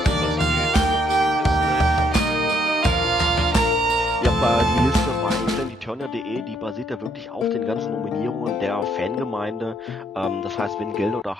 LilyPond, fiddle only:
\new Staff \with { instrumentName = "Fiddle" } { \time 4/4 \key g \minor \tempo 4 = 86 d''8 f''8 g''8 g''8 g''4 ees''4 | f''4 bes''4 a''4. r8 | r1 | r1 | }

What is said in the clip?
sowas wie King His Slave Mädel. Ja, die Liste bei planetiturnia.de, die basiert ja wirklich auf den ganzen Nominierungen der Fangemeinde. Ähm, das heißt, wenn Gelder da